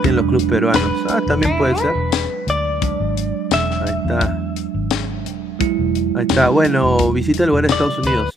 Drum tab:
HH |x-x-x-x-x-x-x-x-|x-x-x-x-x-x-x-x-|x-x-x-x-x-x-x-x-|
TB |----x-------x---|----x-------x---|----x-------x---|
SD |----o-------o---|----oo------o---|----o-------o---|
BD |o-------o-------|o-------o-------|o-------o-------|